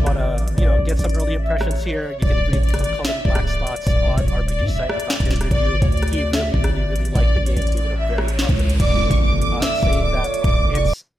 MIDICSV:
0, 0, Header, 1, 8, 480
1, 0, Start_track
1, 0, Key_signature, -1, "minor"
1, 0, Tempo, 410959
1, 677, Time_signature, 4, 2, 24, 8
1, 12772, End_track
2, 0, Start_track
2, 0, Title_t, "Soft synth lead"
2, 0, Program_c, 0, 80
2, 10278, Note_on_c, 0, 74, 117
2, 10729, Note_off_c, 0, 74, 0
2, 11235, Note_on_c, 0, 76, 93
2, 11687, Note_off_c, 0, 76, 0
2, 11717, Note_on_c, 0, 74, 85
2, 11945, Note_off_c, 0, 74, 0
2, 11954, Note_on_c, 0, 73, 81
2, 12184, Note_off_c, 0, 73, 0
2, 12195, Note_on_c, 0, 74, 127
2, 12772, Note_off_c, 0, 74, 0
2, 12772, End_track
3, 0, Start_track
3, 0, Title_t, "Violin section"
3, 0, Program_c, 1, 48
3, 0, Note_on_c, 1, 74, 73
3, 179, Note_off_c, 1, 74, 0
3, 197, Note_on_c, 1, 74, 79
3, 419, Note_off_c, 1, 74, 0
3, 676, Note_on_c, 1, 74, 99
3, 1015, Note_off_c, 1, 74, 0
3, 1037, Note_on_c, 1, 73, 75
3, 1148, Note_off_c, 1, 73, 0
3, 1156, Note_on_c, 1, 74, 75
3, 1379, Note_off_c, 1, 74, 0
3, 1398, Note_on_c, 1, 74, 80
3, 1620, Note_off_c, 1, 74, 0
3, 1638, Note_on_c, 1, 76, 92
3, 1860, Note_off_c, 1, 76, 0
3, 1878, Note_on_c, 1, 73, 71
3, 2554, Note_off_c, 1, 73, 0
3, 2597, Note_on_c, 1, 74, 96
3, 2936, Note_off_c, 1, 74, 0
3, 2957, Note_on_c, 1, 73, 74
3, 3068, Note_off_c, 1, 73, 0
3, 3078, Note_on_c, 1, 74, 84
3, 3300, Note_off_c, 1, 74, 0
3, 3317, Note_on_c, 1, 74, 81
3, 3540, Note_off_c, 1, 74, 0
3, 3558, Note_on_c, 1, 76, 85
3, 3780, Note_off_c, 1, 76, 0
3, 3796, Note_on_c, 1, 74, 87
3, 4019, Note_off_c, 1, 74, 0
3, 4037, Note_on_c, 1, 74, 83
3, 4260, Note_off_c, 1, 74, 0
3, 4518, Note_on_c, 1, 74, 99
3, 4856, Note_off_c, 1, 74, 0
3, 4877, Note_on_c, 1, 73, 77
3, 4988, Note_off_c, 1, 73, 0
3, 4998, Note_on_c, 1, 74, 74
3, 5220, Note_off_c, 1, 74, 0
3, 5238, Note_on_c, 1, 74, 80
3, 5460, Note_off_c, 1, 74, 0
3, 5477, Note_on_c, 1, 76, 90
3, 5699, Note_off_c, 1, 76, 0
3, 5717, Note_on_c, 1, 74, 76
3, 6394, Note_off_c, 1, 74, 0
3, 6438, Note_on_c, 1, 74, 111
3, 6776, Note_off_c, 1, 74, 0
3, 6797, Note_on_c, 1, 73, 73
3, 6908, Note_off_c, 1, 73, 0
3, 6917, Note_on_c, 1, 74, 92
3, 7139, Note_off_c, 1, 74, 0
3, 7157, Note_on_c, 1, 74, 84
3, 7379, Note_off_c, 1, 74, 0
3, 7397, Note_on_c, 1, 76, 77
3, 7619, Note_off_c, 1, 76, 0
3, 7636, Note_on_c, 1, 74, 76
3, 7859, Note_off_c, 1, 74, 0
3, 7877, Note_on_c, 1, 74, 78
3, 8099, Note_off_c, 1, 74, 0
3, 8357, Note_on_c, 1, 74, 103
3, 8695, Note_off_c, 1, 74, 0
3, 8717, Note_on_c, 1, 73, 77
3, 8828, Note_off_c, 1, 73, 0
3, 8836, Note_on_c, 1, 74, 72
3, 9059, Note_off_c, 1, 74, 0
3, 9077, Note_on_c, 1, 74, 78
3, 9299, Note_off_c, 1, 74, 0
3, 9318, Note_on_c, 1, 76, 89
3, 9540, Note_off_c, 1, 76, 0
3, 9557, Note_on_c, 1, 73, 73
3, 10234, Note_off_c, 1, 73, 0
3, 10277, Note_on_c, 1, 86, 101
3, 10616, Note_off_c, 1, 86, 0
3, 10637, Note_on_c, 1, 85, 75
3, 10748, Note_off_c, 1, 85, 0
3, 10758, Note_on_c, 1, 86, 87
3, 10980, Note_off_c, 1, 86, 0
3, 10997, Note_on_c, 1, 86, 84
3, 11219, Note_off_c, 1, 86, 0
3, 11237, Note_on_c, 1, 88, 90
3, 11459, Note_off_c, 1, 88, 0
3, 11477, Note_on_c, 1, 86, 94
3, 11699, Note_off_c, 1, 86, 0
3, 11717, Note_on_c, 1, 86, 88
3, 11939, Note_off_c, 1, 86, 0
3, 12198, Note_on_c, 1, 86, 99
3, 12536, Note_off_c, 1, 86, 0
3, 12557, Note_on_c, 1, 85, 80
3, 12668, Note_off_c, 1, 85, 0
3, 12677, Note_on_c, 1, 86, 71
3, 12772, Note_off_c, 1, 86, 0
3, 12772, End_track
4, 0, Start_track
4, 0, Title_t, "Glass harmonica"
4, 0, Program_c, 2, 92
4, 10277, Note_on_c, 2, 65, 72
4, 10277, Note_on_c, 2, 69, 70
4, 10277, Note_on_c, 2, 74, 80
4, 12772, Note_off_c, 2, 65, 0
4, 12772, Note_off_c, 2, 69, 0
4, 12772, Note_off_c, 2, 74, 0
4, 12772, End_track
5, 0, Start_track
5, 0, Title_t, "808-style bass"
5, 0, Program_c, 3, 38
5, 0, Note_on_c, 3, 31, 100
5, 437, Note_on_c, 3, 34, 104
5, 455, Note_off_c, 3, 31, 0
5, 557, Note_on_c, 3, 31, 96
5, 575, Note_off_c, 3, 34, 0
5, 671, Note_off_c, 3, 31, 0
5, 677, Note_on_c, 3, 33, 107
5, 908, Note_off_c, 3, 33, 0
5, 917, Note_on_c, 3, 33, 105
5, 1148, Note_off_c, 3, 33, 0
5, 1157, Note_on_c, 3, 33, 112
5, 2079, Note_off_c, 3, 33, 0
5, 2597, Note_on_c, 3, 26, 107
5, 2837, Note_on_c, 3, 29, 97
5, 2854, Note_off_c, 3, 26, 0
5, 2951, Note_off_c, 3, 29, 0
5, 2957, Note_on_c, 3, 33, 109
5, 3197, Note_on_c, 3, 29, 101
5, 3214, Note_off_c, 3, 33, 0
5, 3317, Note_on_c, 3, 33, 96
5, 3334, Note_off_c, 3, 29, 0
5, 3431, Note_off_c, 3, 33, 0
5, 3798, Note_on_c, 3, 25, 98
5, 4258, Note_off_c, 3, 25, 0
5, 4517, Note_on_c, 3, 26, 109
5, 4747, Note_off_c, 3, 26, 0
5, 4757, Note_on_c, 3, 29, 105
5, 4870, Note_off_c, 3, 29, 0
5, 4877, Note_on_c, 3, 26, 101
5, 4992, Note_off_c, 3, 26, 0
5, 4997, Note_on_c, 3, 26, 104
5, 5357, Note_on_c, 3, 45, 98
5, 5374, Note_off_c, 3, 26, 0
5, 5477, Note_on_c, 3, 26, 97
5, 5495, Note_off_c, 3, 45, 0
5, 5591, Note_off_c, 3, 26, 0
5, 6077, Note_on_c, 3, 26, 100
5, 6422, Note_off_c, 3, 26, 0
5, 6437, Note_on_c, 3, 31, 106
5, 6783, Note_off_c, 3, 31, 0
5, 6797, Note_on_c, 3, 38, 103
5, 7603, Note_off_c, 3, 38, 0
5, 7638, Note_on_c, 3, 31, 104
5, 8117, Note_on_c, 3, 34, 96
5, 8135, Note_off_c, 3, 31, 0
5, 8237, Note_on_c, 3, 31, 98
5, 8255, Note_off_c, 3, 34, 0
5, 8351, Note_off_c, 3, 31, 0
5, 8357, Note_on_c, 3, 33, 108
5, 8588, Note_off_c, 3, 33, 0
5, 8597, Note_on_c, 3, 33, 106
5, 8828, Note_off_c, 3, 33, 0
5, 8837, Note_on_c, 3, 33, 107
5, 9874, Note_off_c, 3, 33, 0
5, 9917, Note_on_c, 3, 37, 98
5, 10263, Note_off_c, 3, 37, 0
5, 10277, Note_on_c, 3, 26, 104
5, 10517, Note_on_c, 3, 29, 100
5, 10535, Note_off_c, 3, 26, 0
5, 10631, Note_off_c, 3, 29, 0
5, 10637, Note_on_c, 3, 33, 110
5, 10877, Note_on_c, 3, 29, 101
5, 10895, Note_off_c, 3, 33, 0
5, 10997, Note_on_c, 3, 33, 103
5, 11014, Note_off_c, 3, 29, 0
5, 11111, Note_off_c, 3, 33, 0
5, 11478, Note_on_c, 3, 25, 104
5, 11938, Note_off_c, 3, 25, 0
5, 12197, Note_on_c, 3, 26, 108
5, 12428, Note_off_c, 3, 26, 0
5, 12437, Note_on_c, 3, 29, 105
5, 12667, Note_off_c, 3, 29, 0
5, 12677, Note_on_c, 3, 26, 107
5, 12772, Note_off_c, 3, 26, 0
5, 12772, End_track
6, 0, Start_track
6, 0, Title_t, "Impact"
6, 0, Program_c, 4, 103
6, 10277, Note_on_c, 4, 60, 83
6, 12197, Note_off_c, 4, 60, 0
6, 12772, End_track
7, 0, Start_track
7, 0, Title_t, "Riser"
7, 0, Program_c, 5, 103
7, 8357, Note_on_c, 5, 60, 86
7, 10277, Note_off_c, 5, 60, 0
7, 12772, End_track
8, 0, Start_track
8, 0, Title_t, "Drums"
8, 75, Note_on_c, 9, 42, 83
8, 78, Note_on_c, 9, 37, 89
8, 191, Note_off_c, 9, 42, 0
8, 194, Note_off_c, 9, 37, 0
8, 444, Note_on_c, 9, 42, 77
8, 556, Note_off_c, 9, 42, 0
8, 556, Note_on_c, 9, 42, 76
8, 673, Note_off_c, 9, 42, 0
8, 677, Note_on_c, 9, 36, 116
8, 677, Note_on_c, 9, 42, 82
8, 794, Note_off_c, 9, 36, 0
8, 794, Note_off_c, 9, 42, 0
8, 1038, Note_on_c, 9, 42, 91
8, 1155, Note_off_c, 9, 42, 0
8, 1157, Note_on_c, 9, 42, 74
8, 1218, Note_off_c, 9, 42, 0
8, 1218, Note_on_c, 9, 42, 66
8, 1277, Note_off_c, 9, 42, 0
8, 1277, Note_on_c, 9, 42, 52
8, 1337, Note_off_c, 9, 42, 0
8, 1337, Note_on_c, 9, 42, 44
8, 1398, Note_off_c, 9, 42, 0
8, 1398, Note_on_c, 9, 42, 73
8, 1514, Note_off_c, 9, 42, 0
8, 1877, Note_on_c, 9, 37, 94
8, 1994, Note_off_c, 9, 37, 0
8, 1995, Note_on_c, 9, 42, 84
8, 2112, Note_off_c, 9, 42, 0
8, 2597, Note_on_c, 9, 36, 121
8, 2597, Note_on_c, 9, 42, 79
8, 2714, Note_off_c, 9, 36, 0
8, 2714, Note_off_c, 9, 42, 0
8, 2957, Note_on_c, 9, 36, 95
8, 2958, Note_on_c, 9, 42, 85
8, 3074, Note_off_c, 9, 36, 0
8, 3075, Note_off_c, 9, 42, 0
8, 3077, Note_on_c, 9, 42, 46
8, 3137, Note_off_c, 9, 42, 0
8, 3137, Note_on_c, 9, 42, 55
8, 3197, Note_off_c, 9, 42, 0
8, 3197, Note_on_c, 9, 37, 74
8, 3197, Note_on_c, 9, 42, 65
8, 3257, Note_off_c, 9, 42, 0
8, 3257, Note_on_c, 9, 42, 74
8, 3314, Note_off_c, 9, 37, 0
8, 3317, Note_off_c, 9, 42, 0
8, 3317, Note_on_c, 9, 42, 79
8, 3434, Note_off_c, 9, 42, 0
8, 3558, Note_on_c, 9, 38, 117
8, 3675, Note_off_c, 9, 38, 0
8, 3798, Note_on_c, 9, 36, 103
8, 3914, Note_on_c, 9, 42, 82
8, 3915, Note_off_c, 9, 36, 0
8, 3917, Note_on_c, 9, 37, 90
8, 4031, Note_off_c, 9, 42, 0
8, 4034, Note_off_c, 9, 37, 0
8, 4284, Note_on_c, 9, 42, 76
8, 4395, Note_off_c, 9, 42, 0
8, 4395, Note_on_c, 9, 42, 78
8, 4512, Note_off_c, 9, 42, 0
8, 4516, Note_on_c, 9, 42, 83
8, 4517, Note_on_c, 9, 36, 123
8, 4633, Note_off_c, 9, 42, 0
8, 4634, Note_off_c, 9, 36, 0
8, 4877, Note_on_c, 9, 36, 92
8, 4878, Note_on_c, 9, 42, 87
8, 4994, Note_off_c, 9, 36, 0
8, 4995, Note_off_c, 9, 42, 0
8, 5000, Note_on_c, 9, 42, 72
8, 5116, Note_off_c, 9, 42, 0
8, 5238, Note_on_c, 9, 42, 78
8, 5355, Note_off_c, 9, 42, 0
8, 5717, Note_on_c, 9, 37, 96
8, 5834, Note_off_c, 9, 37, 0
8, 5835, Note_on_c, 9, 42, 82
8, 5952, Note_off_c, 9, 42, 0
8, 5957, Note_on_c, 9, 38, 113
8, 6074, Note_off_c, 9, 38, 0
8, 6077, Note_on_c, 9, 36, 98
8, 6077, Note_on_c, 9, 42, 63
8, 6137, Note_off_c, 9, 42, 0
8, 6137, Note_on_c, 9, 42, 63
8, 6194, Note_off_c, 9, 36, 0
8, 6197, Note_off_c, 9, 42, 0
8, 6197, Note_on_c, 9, 38, 70
8, 6197, Note_on_c, 9, 42, 64
8, 6257, Note_off_c, 9, 42, 0
8, 6257, Note_on_c, 9, 42, 66
8, 6314, Note_off_c, 9, 38, 0
8, 6316, Note_off_c, 9, 42, 0
8, 6316, Note_on_c, 9, 42, 77
8, 6317, Note_on_c, 9, 37, 66
8, 6432, Note_off_c, 9, 42, 0
8, 6434, Note_off_c, 9, 37, 0
8, 6437, Note_on_c, 9, 36, 119
8, 6437, Note_on_c, 9, 42, 78
8, 6554, Note_off_c, 9, 36, 0
8, 6554, Note_off_c, 9, 42, 0
8, 6797, Note_on_c, 9, 36, 95
8, 6798, Note_on_c, 9, 42, 87
8, 6914, Note_off_c, 9, 36, 0
8, 6915, Note_off_c, 9, 42, 0
8, 6917, Note_on_c, 9, 42, 45
8, 6977, Note_off_c, 9, 42, 0
8, 6977, Note_on_c, 9, 42, 56
8, 7037, Note_off_c, 9, 42, 0
8, 7037, Note_on_c, 9, 37, 70
8, 7037, Note_on_c, 9, 42, 65
8, 7097, Note_off_c, 9, 42, 0
8, 7097, Note_on_c, 9, 42, 76
8, 7154, Note_off_c, 9, 37, 0
8, 7157, Note_off_c, 9, 42, 0
8, 7157, Note_on_c, 9, 42, 79
8, 7274, Note_off_c, 9, 42, 0
8, 7398, Note_on_c, 9, 38, 114
8, 7515, Note_off_c, 9, 38, 0
8, 7638, Note_on_c, 9, 36, 103
8, 7755, Note_off_c, 9, 36, 0
8, 7755, Note_on_c, 9, 42, 83
8, 7758, Note_on_c, 9, 37, 90
8, 7872, Note_off_c, 9, 42, 0
8, 7875, Note_off_c, 9, 37, 0
8, 8124, Note_on_c, 9, 42, 78
8, 8236, Note_off_c, 9, 42, 0
8, 8236, Note_on_c, 9, 42, 78
8, 8352, Note_off_c, 9, 42, 0
8, 8357, Note_on_c, 9, 36, 123
8, 8357, Note_on_c, 9, 42, 79
8, 8473, Note_off_c, 9, 42, 0
8, 8474, Note_off_c, 9, 36, 0
8, 8718, Note_on_c, 9, 42, 89
8, 8835, Note_off_c, 9, 42, 0
8, 8837, Note_on_c, 9, 42, 75
8, 8897, Note_off_c, 9, 42, 0
8, 8897, Note_on_c, 9, 42, 65
8, 8958, Note_off_c, 9, 42, 0
8, 8958, Note_on_c, 9, 42, 54
8, 9018, Note_off_c, 9, 42, 0
8, 9018, Note_on_c, 9, 42, 42
8, 9078, Note_off_c, 9, 42, 0
8, 9078, Note_on_c, 9, 42, 76
8, 9195, Note_off_c, 9, 42, 0
8, 9557, Note_on_c, 9, 37, 100
8, 9674, Note_off_c, 9, 37, 0
8, 9675, Note_on_c, 9, 42, 82
8, 9792, Note_off_c, 9, 42, 0
8, 9797, Note_on_c, 9, 38, 118
8, 9914, Note_off_c, 9, 38, 0
8, 9917, Note_on_c, 9, 36, 100
8, 9917, Note_on_c, 9, 42, 62
8, 10033, Note_off_c, 9, 36, 0
8, 10034, Note_off_c, 9, 42, 0
8, 10037, Note_on_c, 9, 42, 64
8, 10154, Note_off_c, 9, 42, 0
8, 10155, Note_on_c, 9, 42, 79
8, 10272, Note_off_c, 9, 42, 0
8, 10277, Note_on_c, 9, 36, 125
8, 10277, Note_on_c, 9, 42, 84
8, 10277, Note_on_c, 9, 49, 101
8, 10393, Note_off_c, 9, 42, 0
8, 10394, Note_off_c, 9, 36, 0
8, 10394, Note_off_c, 9, 49, 0
8, 10637, Note_on_c, 9, 36, 94
8, 10638, Note_on_c, 9, 42, 89
8, 10754, Note_off_c, 9, 36, 0
8, 10754, Note_off_c, 9, 42, 0
8, 10998, Note_on_c, 9, 42, 73
8, 11114, Note_off_c, 9, 42, 0
8, 11238, Note_on_c, 9, 38, 123
8, 11240, Note_on_c, 9, 42, 79
8, 11355, Note_off_c, 9, 38, 0
8, 11357, Note_off_c, 9, 42, 0
8, 11478, Note_on_c, 9, 36, 104
8, 11595, Note_off_c, 9, 36, 0
8, 11595, Note_on_c, 9, 42, 84
8, 11712, Note_off_c, 9, 42, 0
8, 11964, Note_on_c, 9, 42, 79
8, 12076, Note_off_c, 9, 42, 0
8, 12076, Note_on_c, 9, 42, 77
8, 12192, Note_off_c, 9, 42, 0
8, 12197, Note_on_c, 9, 36, 126
8, 12197, Note_on_c, 9, 42, 84
8, 12314, Note_off_c, 9, 36, 0
8, 12314, Note_off_c, 9, 42, 0
8, 12558, Note_on_c, 9, 42, 91
8, 12675, Note_off_c, 9, 42, 0
8, 12772, End_track
0, 0, End_of_file